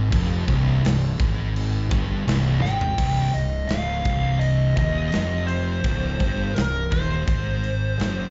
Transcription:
0.00 0.10 G#2 loud
0.12 0.45 F1 medium
0.12 0.47 F2 loud
0.12 kick loud
0.12 crash medium
0.48 0.81 C1 medium
0.48 0.83 C2 loud
0.48 kick loud
0.48 crash medium
0.84 1.17 C1 medium
0.84 1.12 C2 medium
0.84 snare loud
0.84 crash medium
1.19 1.87 G#1 medium
1.19 1.90 G#2 loud
1.19 kick loud
1.19 crash medium
1.56 crash medium
1.91 2.24 G1 loud
1.91 2.26 G2 loud
1.91 kick loud
1.91 crash medium
2.27 2.60 C1 medium
2.27 2.62 C2 loud
2.27 snare loud
2.27 crash medium
2.62 2.96 G#1 loud
2.62 2.97 G#2 medium
2.62 3.36 G5 loud
2.62 snare medium
2.81 floor tom medium
2.97 3.31 C1 medium
2.97 3.32 C2 loud
2.97 kick loud
2.97 crash loud
3.33 3.67 C1 medium
3.33 3.62 C2 medium
3.33 3.71 D#5 loud
3.33 snare soft
3.33 open hi-hat medium
3.68 4.03 C#1 loud
3.68 4.04 C#2 loud
3.68 4.42 F5 loud
3.68 snare loud
3.68 open hi-hat medium
4.05 4.73 C1 medium
4.05 4.76 C2 loud
4.05 kick loud
4.05 open hi-hat medium
4.39 4.75 D#5 loud
4.39 open hi-hat medium
4.77 5.11 D#1 loud
4.77 5.11 D#2 medium
4.77 5.46 D#5 medium
4.77 kick loud
4.77 open hi-hat medium
5.12 5.81 F1 loud
5.12 5.83 F2 medium
5.12 snare loud
5.12 open hi-hat medium
5.47 6.51 C5 medium
5.47 open hi-hat medium
5.84 6.18 C#1 medium
5.84 6.18 C#2 loud
5.84 kick loud
5.84 open hi-hat medium
6.19 6.54 G1 medium
6.19 6.54 G2 loud
6.19 kick loud
6.19 open hi-hat medium
6.54 6.89 C1 medium
6.54 6.85 C2 medium
6.54 6.92 A#4 loud
6.54 snare loud
6.54 open hi-hat medium
6.91 7.26 D#1 medium
6.91 7.25 D#2 loud
6.91 8.30 C5 medium
6.91 kick loud
6.91 open hi-hat medium
7.25 7.96 G#1 medium
7.25 7.97 G#2 loud
7.25 kick loud
7.25 open hi-hat medium
7.64 open hi-hat medium
8.00 8.30 F#1 loud
8.00 8.30 F#2 loud
8.00 snare loud
8.00 open hi-hat medium

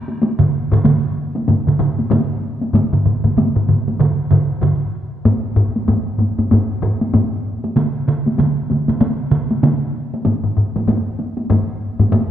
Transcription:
0.08 taiko high soft
0.22 taiko high medium
0.40 taiko low-mid medium
0.40 taiko mid medium
0.72 taiko low-mid medium
0.72 taiko mid medium
0.84 taiko low-mid medium
0.84 taiko mid medium
0.84 taiko high medium
1.35 taiko high soft
1.48 taiko low-mid medium
1.48 taiko mid medium
1.48 taiko high medium
1.67 taiko low-mid medium
1.67 taiko mid medium
1.79 taiko low-mid medium
1.79 taiko mid medium
1.99 taiko high medium
2.10 taiko low-mid medium
2.10 taiko mid medium
2.10 taiko high medium
2.61 taiko high soft
2.73 taiko low-mid medium
2.73 taiko mid medium
2.73 taiko high medium
2.93 taiko low-mid medium
2.93 taiko mid medium
3.06 taiko low-mid medium
3.06 taiko mid medium
3.24 taiko low-mid medium
3.24 taiko mid medium
3.24 taiko high soft
3.37 taiko low-mid medium
3.37 taiko mid medium
3.37 taiko high medium
3.55 taiko low-mid medium
3.55 taiko mid medium
3.68 taiko low-mid medium
3.68 taiko mid medium
3.88 taiko high medium
4.00 taiko low-mid medium
4.00 taiko mid medium
4.32 taiko low-mid medium
4.32 taiko mid medium
4.62 taiko low-mid medium
4.62 taiko mid medium
5.25 taiko low-mid medium
5.25 taiko high medium
5.56 taiko low-mid medium
5.76 taiko high soft
5.88 taiko low-mid medium
5.88 taiko high medium
6.19 taiko low-mid medium
6.19 taiko high soft
6.39 taiko low-mid medium
6.39 taiko high medium
6.51 taiko low-mid medium
6.51 taiko high medium
6.82 taiko low-mid medium
7.01 taiko high soft
7.14 taiko low-mid medium
7.14 taiko high medium
7.64 taiko high medium
7.76 taiko mid loud
7.76 taiko high medium
8.08 taiko mid medium
8.26 taiko high medium
8.38 taiko mid loud
8.38 taiko high medium
8.70 taiko mid medium
8.70 taiko high soft
8.88 taiko mid medium
8.88 taiko high medium
9.00 taiko mid medium
9.00 taiko high medium
9.31 taiko mid medium
9.51 taiko high medium
9.63 taiko mid medium
9.63 taiko high medium
10.14 taiko high medium
10.26 taiko low-mid medium
10.26 taiko high medium
10.44 taiko low-mid medium
10.57 taiko low-mid medium
10.76 taiko low-mid medium
10.76 taiko high soft
10.87 taiko low-mid medium
10.87 taiko high medium
11.19 taiko high soft
11.37 taiko high medium
11.50 taiko low-mid medium
11.50 taiko high medium
11.99 taiko low-mid medium
11.99 taiko high medium
12.12 taiko low-mid medium
12.12 taiko high medium

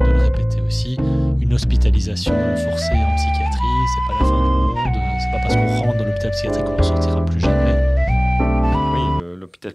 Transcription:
0.00 0.30 B1 loud
0.00 0.15 D#3 medium
0.00 0.15 A3 medium
0.00 0.15 C4 medium
0.00 0.21 B4 medium
0.20 1.13 C5 medium
0.34 0.83 A1 loud
0.86 muted upright bass stroke medium
0.97 1.59 C2 medium
0.97 1.26 D#3 medium
0.97 1.27 A3 soft
0.97 1.27 C4 medium
1.62 1.93 B1 loud
1.94 2.25 F2 medium
2.26 2.88 E2 medium
2.26 2.51 A3 medium
2.26 2.52 B3 medium
2.26 2.52 D4 medium
2.26 2.52 E4 medium
2.26 2.52 B4 medium
2.26 2.83 D5 medium
2.81 2.96 E5 medium
2.91 3.56 D2 medium
2.91 3.48 G5 medium
3.46 3.57 A5 medium
3.56 4.17 B1 medium
3.56 4.06 B5 loud
4.11 4.24 B5 medium
4.20 4.70 C2 medium
4.20 4.60 A#3 medium
4.20 4.60 C4 medium
4.20 4.61 D#4 medium
4.20 4.61 G4 medium
4.20 4.61 C5 medium
4.20 4.74 C6 loud
4.73 4.89 A#5 loud
4.73 muted upright bass stroke soft
4.85 5.46 B1 medium
4.85 5.85 F#5 loud
5.48 6.14 A1 medium
5.48 5.74 A3 medium
5.48 5.74 B3 medium
5.48 5.74 D4 medium
5.48 5.75 F#4 medium
5.48 5.75 B4 medium
5.84 7.12 D5 medium
6.14 6.75 F#1 loud
6.46 6.71 G#3 medium
6.46 6.71 D4 medium
6.46 6.71 E4 medium
6.46 6.72 G4 medium
6.46 6.72 C5 medium
6.78 7.40 E2 loud
6.78 7.19 G#3 medium
6.78 7.19 D4 medium
6.78 7.19 E4 medium
6.78 7.19 G4 medium
6.78 7.19 C5 medium
7.43 8.04 C2 loud
7.43 7.68 A3 medium
7.43 7.68 C4 medium
7.43 7.68 D4 medium
7.43 7.68 G4 medium
7.43 7.68 B4 medium
7.43 7.98 D5 loud
7.97 8.11 E5 medium
8.07 8.69 B1 medium
8.07 8.61 G5 medium
8.39 9.20 A3 medium
8.39 9.20 C4 medium
8.39 9.20 D4 medium
8.39 9.20 G4 medium
8.39 9.20 A4 medium
8.62 8.76 A5 medium
8.72 9.20 D2 medium
8.72 9.20 B5 medium

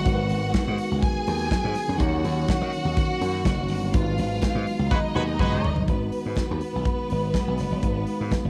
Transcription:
0.00 5.85 D#3 medium
0.00 0.04 G#3 medium
0.00 1.96 G#3 medium
0.00 1.97 B3 medium
0.00 0.05 D#4 medium
0.00 0.06 F#4 medium
0.00 1.00 F#4 medium
0.00 1.96 F#4 medium
0.00 0.13 B4 medium
0.00 0.99 F#5 loud
0.04 0.27 G#1 loud
0.04 1.95 G#3 medium
0.04 1.96 D#4 medium
0.04 1.96 F#4 medium
0.04 0.12 A#4 medium
0.04 kick loud
0.04 closed hi-hat medium
0.13 2.00 B4 loud
0.29 0.51 G#1 loud
0.29 open hi-hat medium
0.54 kick loud
0.54 snare loud
0.54 closed hi-hat medium
0.54 high conga loud
0.68 0.78 G#2 loud
0.78 open hi-hat medium
0.91 1.02 C#2 medium
1.02 1.98 G#4 medium
1.02 1.98 G#5 loud
1.02 kick loud
1.02 closed hi-hat medium
1.02 muted conga medium
1.27 1.48 D#2 medium
1.27 open hi-hat medium
1.27 muted conga medium
1.51 muted slap bass stroke medium
1.51 kick loud
1.51 snare loud
1.51 closed hi-hat medium
1.51 high conga medium
1.64 1.74 G#2 loud
1.75 snare soft
1.75 open hi-hat medium
1.88 1.99 F#2 medium
1.88 high conga medium
1.98 2.21 D#2 loud
1.98 3.89 D#3 medium
1.98 5.85 F#3 medium
1.98 3.93 A#3 medium
1.98 3.92 C#4 medium
1.98 3.90 D#4 medium
1.98 3.90 F#4 medium
1.98 3.91 C#5 medium
1.98 3.90 F#5 medium
1.98 kick loud
1.98 closed hi-hat medium
2.25 2.45 D#2 medium
2.25 open hi-hat medium
2.48 muted slap bass stroke medium
2.48 kick loud
2.48 snare loud
2.48 closed hi-hat medium
2.48 high conga medium
2.62 2.72 D#3 loud
2.73 open hi-hat medium
2.85 2.95 D#2 medium
2.85 low conga medium
2.97 kick loud
2.97 closed hi-hat medium
2.97 muted conga medium
2.97 low conga medium
3.21 3.42 F#2 medium
3.21 open hi-hat medium
3.21 muted conga medium
3.45 3.69 F#1 loud
3.45 kick loud
3.45 snare loud
3.45 closed hi-hat medium
3.45 high conga medium
3.68 3.90 G1 loud
3.68 open hi-hat medium
3.82 high conga medium
3.92 4.15 G#1 loud
3.92 5.84 G#3 medium
3.92 5.87 G#3 medium
3.92 5.87 B3 medium
3.92 5.84 D#4 medium
3.92 4.90 F4 medium
3.92 5.84 F#4 medium
3.92 5.85 B4 medium
3.92 4.90 F5 medium
3.92 kick loud
3.92 closed hi-hat medium
4.18 4.39 G#1 medium
4.18 open hi-hat medium
4.42 kick loud
4.42 snare loud
4.42 closed hi-hat medium
4.42 high conga medium
4.55 4.65 G#2 loud
4.67 open hi-hat medium
4.79 4.90 C#2 loud
4.91 4.99 G#3 medium
4.91 5.87 D#4 medium
4.91 4.99 F#4 medium
4.91 4.99 B4 loud
4.91 5.87 D#5 medium
4.91 kick loud
4.91 high tom medium
4.91 muted conga medium
4.91 low conga medium
5.15 5.36 D#2 medium
5.15 5.23 G#3 medium
5.15 5.23 F#4 loud
5.15 5.23 B4 loud
5.15 mid tom medium
5.15 muted conga medium
5.39 5.61 C#2 medium
5.39 5.71 G#3 loud
5.39 5.71 F#4 medium
5.39 5.71 B4 loud
5.39 kick loud
5.39 mid tom medium
5.39 high conga medium
5.52 mid tom medium
5.64 5.86 G1 medium
5.64 floor tom loud
5.76 floor tom loud
5.76 high conga medium
5.86 6.09 G#1 loud
5.86 8.49 D#3 medium
5.86 7.78 G#3 medium
5.86 8.49 G#3 medium
5.86 8.49 B3 soft
5.86 8.49 B3 medium
5.86 7.79 D#4 medium
5.86 7.81 F#4 medium
5.86 7.79 F#4 medium
5.86 8.49 B4 medium
5.86 7.80 B4 medium
5.86 kick medium
5.86 closed hi-hat medium
5.86 muted conga soft
6.12 open hi-hat medium
6.26 6.36 G#2 medium
6.36 kick medium
6.36 snare loud
6.36 closed hi-hat medium
6.36 high conga medium
6.51 6.61 D#2 medium
6.61 open hi-hat soft
6.73 6.85 B1 medium
6.73 low conga medium
6.85 kick loud
6.85 closed hi-hat medium
6.85 muted conga medium
7.10 7.32 G#1 medium
7.10 open hi-hat medium
7.10 muted conga soft
7.33 kick medium
7.33 snare medium
7.33 closed hi-hat medium
7.33 high conga medium
7.45 7.58 B1 medium
7.45 high conga soft
7.58 7.70 F#1 medium
7.58 snare soft
7.58 open hi-hat medium
7.71 7.82 G1 medium
7.71 high conga medium
7.82 8.04 G#1 loud
7.82 8.49 G#3 medium
7.82 8.49 D#4 medium
7.82 8.49 F#4 medium
7.82 8.49 B4 medium
7.82 8.49 F5 medium
7.82 kick medium
7.82 closed hi-hat medium
7.82 muted conga soft
8.07 open hi-hat medium
8.21 8.31 G#2 medium
8.31 kick medium
8.31 snare medium
8.31 closed hi-hat medium
8.31 high conga medium
8.45 8.49 G#1 medium

